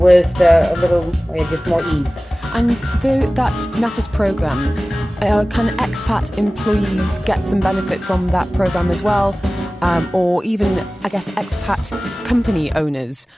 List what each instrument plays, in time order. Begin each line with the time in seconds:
0.09 muted overdriven electric guitar stroke, muted fingered electric bass stroke, closed hi-hat
0.24 fingered electric bass B1, muted overdriven electric guitar stroke, kick
0.35 overdriven electric guitar G3 C#4 F#4, closed hi-hat, muted conga, high conga
0.50 fingered electric bass E2, muted overdriven electric guitar stroke, kick
0.61 muted overdriven electric guitar stroke, snare, closed hi-hat, muted conga
0.75 fingered electric bass B1, overdriven electric guitar G3 C#4 F#4, snare, high conga
0.87 fingered electric bass G1, muted overdriven electric guitar stroke, open hi-hat, high conga, low conga
1.02 fingered electric bass G#1, muted overdriven electric guitar stroke
1.13 fingered electric bass A1, kick, closed hi-hat, muted conga
1.39 fingered electric bass A1, overdriven electric guitar G3 C#4 F#4, kick, closed hi-hat, high conga
1.55 snare
1.65 fingered electric bass A1, muted overdriven electric guitar stroke, snare, closed hi-hat, high conga
1.79 overdriven electric guitar G3 C#4 G4
1.90 fingered electric bass A2, muted overdriven electric guitar stroke, kick, closed hi-hat, high conga, low conga
2.05 muted overdriven electric guitar stroke, kick
2.16 muted overdriven electric guitar stroke, closed hi-hat, muted conga
2.31 muted overdriven electric guitar stroke, kick
2.43 overdriven electric guitar G3 C#4 F#4, muted fingered electric bass stroke, closed hi-hat, muted conga, high conga
2.58 fingered electric bass A1, muted overdriven electric guitar stroke, kick
2.68 muted overdriven electric guitar stroke, snare, closed hi-hat, muted conga
2.82 fingered electric bass C#2, overdriven electric guitar G3 C#4 F#4, snare, high conga
2.94 fingered electric bass A1, muted overdriven electric guitar stroke, kick, open hi-hat, muted conga, high conga, low conga
3.09 fingered electric bass A#1, muted overdriven electric guitar stroke
3.21 fingered electric bass B1, reed electric piano A3 C#4 D#4 G#4, kick, closed hi-hat
3.46 overdriven electric guitar A3 D#4 G#4, reed electric piano A3 C#4 D#4 G#4, kick, closed hi-hat, muted conga, high conga
3.73 muted overdriven electric guitar stroke, snare, closed hi-hat, muted conga, high conga
3.87 overdriven electric guitar A3 D#4 A4
3.98 muted fingered electric bass stroke, muted overdriven electric guitar stroke, kick, closed hi-hat, high conga, low conga
4.13 fingered electric bass C#2, reed electric piano D#4 G#4, muted overdriven electric guitar stroke, kick, low conga
4.24 reed electric piano A3 C#4 D#4 G#4, muted fingered electric bass stroke, closed hi-hat, muted conga
4.39 fingered electric bass B1, muted overdriven electric guitar stroke, kick
4.50 overdriven electric guitar A3 D#4 G#4, closed hi-hat, muted conga, high conga
4.65 fingered electric bass D#2, reed electric piano A3 C#4 D#4 G#4, muted overdriven electric guitar stroke, kick
4.76 muted overdriven electric guitar stroke, snare, closed hi-hat, muted conga
4.91 fingered electric bass B1, overdriven electric guitar A3 D#4 G#4, snare, high conga
5.02 fingered electric bass A1, muted overdriven electric guitar stroke, open hi-hat, high conga, low conga
5.17 fingered electric bass A#1, muted overdriven electric guitar stroke
5.28 fingered electric bass B1, reed electric piano A3 C#4 D#4 G#4, kick, closed hi-hat, muted conga
5.54 fingered electric bass B1, reed electric piano A3 C#4 D#4 A4, overdriven electric guitar A3 D#4 G#4, kick, closed hi-hat, muted conga, high conga
5.70 snare
5.80 fingered electric bass B1, muted overdriven electric guitar stroke, snare, closed hi-hat, muted conga, high conga
5.95 overdriven electric guitar A3 D#4 A4
6.06 fingered electric bass B2, muted overdriven electric guitar stroke, kick, closed hi-hat, high conga, low conga
6.21 reed electric piano D#4 A4, muted overdriven electric guitar stroke, kick, low conga
6.32 reed electric piano A3 C#4 D#4 F#4, muted overdriven electric guitar stroke, closed hi-hat
6.47 muted overdriven electric guitar stroke
6.58 overdriven electric guitar A3 D#4 G#4, muted fingered electric bass stroke, closed hi-hat, high conga
6.73 fingered electric bass B1, reed electric piano A3 C#4 D#4 G#4, muted overdriven electric guitar stroke, kick
6.84 reed electric piano D#4, muted overdriven electric guitar stroke, snare, closed hi-hat, muted conga
6.98 fingered electric bass D#2, overdriven electric guitar A3 D#4 G#4, reed electric piano C#5, snare, high conga
7.09 fingered electric bass G1, reed electric piano F#4 D#5, muted overdriven electric guitar stroke, kick, open hi-hat, high conga, low conga
7.24 fingered electric bass G#1, reed electric piano A4 F#5, muted overdriven electric guitar stroke
7.36 fingered electric bass A1, reed electric piano G3 B3 C#4 F#4, kick, closed hi-hat
7.62 reed electric piano G3 B3 C#4 F#4, overdriven electric guitar G3 C#4 F#4, kick, closed hi-hat, high conga
7.87 muted overdriven electric guitar stroke, snare, closed hi-hat, muted conga, high conga
8.02 overdriven electric guitar G3 C#4 G4
8.13 muted overdriven electric guitar stroke, muted fingered electric bass stroke, kick, closed hi-hat, high conga, low conga
8.28 fingered electric bass C#2, reed electric piano C#4 F#4, muted overdriven electric guitar stroke, kick, low conga
8.40 reed electric piano G3 B3 C#4 F#4, muted overdriven electric guitar stroke, muted fingered electric bass stroke, closed hi-hat
8.54 fingered electric bass B1, muted overdriven electric guitar stroke, kick
8.65 overdriven electric guitar G3 C#4 F#4, closed hi-hat, muted conga, high conga
8.80 fingered electric bass E2, reed electric piano G3 B3 C#4 G4, muted overdriven electric guitar stroke, kick
8.92 muted overdriven electric guitar stroke, snare, closed hi-hat
9.06 fingered electric bass B1, overdriven electric guitar G3 C#4 F#4, snare, high conga
9.18 fingered electric bass G1, muted overdriven electric guitar stroke, open hi-hat, high conga, low conga
9.33 fingered electric bass G#1, muted overdriven electric guitar stroke
9.44 fingered electric bass A1, overdriven electric guitar G3 C#4 F#4, reed electric piano G3 B3 C#4 F#4, kick, snare, crash
9.84 fingered electric bass A1, reed electric piano G3 B3 C#4 F#4, overdriven electric guitar G3 C#4 F#4, kick, snare
10.62 fingered electric bass A1, reed electric piano G3 B3 C#4 F#4, overdriven electric guitar G3 C#4 F#4, kick, snare, crash
11.01 snare
11.15 snare
11.27 snare
11.41 snare
11.52 fingered electric bass F#1, overdriven electric guitar A#3 E4 A4, kick, crash, muted conga
11.67 muted overdriven electric guitar stroke
11.78 muted overdriven electric guitar stroke, kick, closed hi-hat, high conga
11.92 reed electric piano A#3 C#4 E4 A4, overdriven electric guitar A#3 E4 A#4
12.03 overdriven electric guitar A#3 E4 A4, snare, closed hi-hat, high conga
12.18 reed electric piano A#3 C#4 E4 A4
12.29 muted overdriven electric guitar stroke, muted fingered electric bass stroke, kick, closed hi-hat, high conga, low conga
12.44 fingered electric bass A#1, overdriven electric guitar A#3 E4 A#4, reed electric piano E4 A4, kick, low conga
12.56 muted fingered electric bass stroke, closed hi-hat, muted conga
12.70 fingered electric bass A1, muted overdriven electric guitar stroke, kick